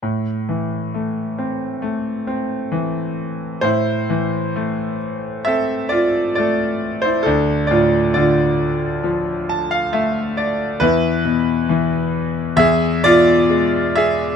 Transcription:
<<
  \new Staff \with { instrumentName = "Grand piano" } { \time 4/4 \key a \minor \tempo 4 = 67 << { r1 | r1 | r2 r8 a''16 f''16 e''8 d''8 | r1 | } \\ { r1 | <e' c''>4. r8 <a' e''>8 <f' d''>8 <a' d''>8. <e' c''>16 | <d' a'>8 <f' d''>8 <f' d''>2~ <f' d''>8 r8 | <e' b'>2 <gis' e''>8 <f' d''>4 <gis' e''>8 | } >> }
  \new Staff \with { instrumentName = "Grand piano" } { \clef bass \time 4/4 \key a \minor a,8 e8 a8 c'8 a8 c'8 e4 | a,8 e8 a4 c'4 a4 | d,8 a,8 d4 f4 a4 | e,8 b,8 e4 e,8 b,8 gis4 | }
>>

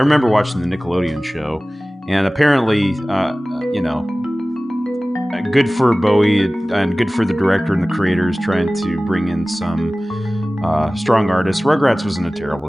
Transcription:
<<
  \new Staff \with { instrumentName = "Marimba" } { \time 4/4 \key cis \minor \tempo 4 = 96 r4 \tuplet 3/2 { r8 cis''4 } r2 | r4. b'8 r2 | r4. ais'8 r2 | r4. gis'8 r2 |
r4. gis'8 r2 | }
  \new Staff \with { instrumentName = "Marimba" } { \time 4/4 \key cis \minor \tuplet 3/2 { b,8 cis'8 fis8 cis'4 dis'8 fis8 cis'8 fis8 cis'8 cis''8 dis'8 } | cis16 b16 e'16 b16 cis'16 b8 b16 gis16 b16 e'16 b16 cis'16 b16 b'16 b16 | fis16 ais16 gis'16 ais16 b16 ais8 ais16 fis'16 ais16 gis'16 ais16 b16 ais16 ais'16 ais16 | e16 gis16 dis'16 gis16 a16 gis8 gis16 dis'16 gis16 dis'16 gis16 a16 gis16 gis'16 gis16 |
a,16 gis16 cis'16 gis16 a16 gis8 gis16 e16 gis16 cis'16 gis16 a16 gis16 gis'16 gis16 | }
>>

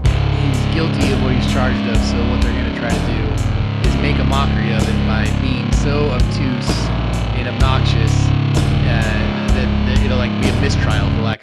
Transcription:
<<
  \new Staff \with { instrumentName = "Distorted electric guitar" } { \clef bass \time 4/4 \key cis \minor \tempo 4 = 64 <cis, gis, cis>4. <cis, gis, cis>2~ <cis, gis, cis>8 | <cis, gis, cis>4. <cis, gis, cis>2~ <cis, gis, cis>8 | <cis, gis, cis>4. <cis, gis, cis>2~ <cis, gis, cis>8 | }
  \new Staff \with { instrumentName = "Distorted electric guitar" } { \clef bass \time 4/4 \key cis \minor <cis, gis, cis>1 | <cis, gis, cis>1 | <cis, gis, cis>1 | }
  \new Staff \with { instrumentName = "Picked electric bass" } { \clef bass \time 4/4 \key cis \minor cis,,4 e,,4 cis,,4 e,,4 | cis,,4 cis,,4 gis,,4 ais,,4 | cis,,4 e,,4 cis,,4 e,,4 | }
  \new DrumStaff \with { instrumentName = "Drums" } \drummode { \time 4/4 <hh bd>8 hh8 <hh sn>8 hh8 <hh bd>8 <hh bd>8 <hh sn>8 hh8 | <hh bd>8 hh8 <hh sn>8 hh8 <hh bd>8 <hh bd>8 <hh sn>8 hh8 | <hh bd>8 hh8 <hh sn>8 hh8 <hh bd>8 <hh bd>8 <hh sn>8 hh8 | }
>>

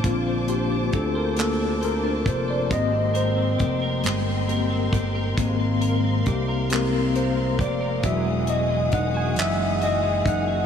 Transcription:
<<
  \new Staff \with { instrumentName = "String section" } { \time 6/8 \key aes \lydian \tempo 4. = 45 << { <c'' d'''>2. | <bes' c'''>2.~ | <bes' c'''>2. | <gis' dis'''>2. | } \\ { a''2. | g''2. | f''2. | fis''2. | } >> }
  \new Staff \with { instrumentName = "Tine electric piano" } { \time 6/8 \key aes \lydian f'8 g'8 a'16 bes'16 a'8 bes'8 c''16 d''16 | ees''8 c''2~ c''8 | r4 g'8 bes'8 c''8 d''8 | e''8 dis''8 fis''16 gis''16 e''8 dis''8 fis''8 | }
  \new Staff \with { instrumentName = "Tine electric piano" } { \time 6/8 \key aes \lydian <d bes c'>2. | <bes c' g'>8 r4. <bes c' g'>8 r8 | <aes bes c'>4. <bes c' g'>8 r4 | <fis gis fis'>4. r4. | }
  \new Staff \with { instrumentName = "Clean electric guitar" } { \time 6/8 \key aes \lydian <bes d' a' c''>16 d'16 c''16 d'16 a'16 c''16 bes16 d'16 c''16 d'16 a'16 c''16 | aes16 c'16 bes'16 c'16 g'16 bes'16 aes16 c'16 bes'16 c'16 g'16 bes'16 | aes16 c'16 bes'16 c'16 g'16 bes'16 aes16 c'16 bes'16 c'16 g'16 bes'16 | e16 gis16 fis'16 gis16 dis'16 fis'16 e16 gis16 fis'16 gis16 dis'16 fis'16 | }
  \new Staff \with { instrumentName = "Fingered electric bass" } { \clef bass \time 6/8 \key aes \lydian bes,,4 d,4. f,,8 | aes,,4 f,,8 g,,4 g,,8 | aes,,4 c,4. f,,8 | e,,4 e,,8 fis,,4 fis,,8 | }
  \new DrumStaff \with { instrumentName = "Drums" } \drummode { \time 6/8 <hh bd>8 hh8 <hh bd>8 <hc hh>8 hh8 <hh bd>8 | <hh bd>8 hh8 <hh bd>8 <hc hh>8 hh8 <hh bd>8 | <hh bd>8 hh8 <hh bd>8 <hc hh>8 hh8 <hh bd>8 | <hh bd>8 hh8 <hh bd>8 <hc hh>8 hh8 <hh bd>8 | }
>>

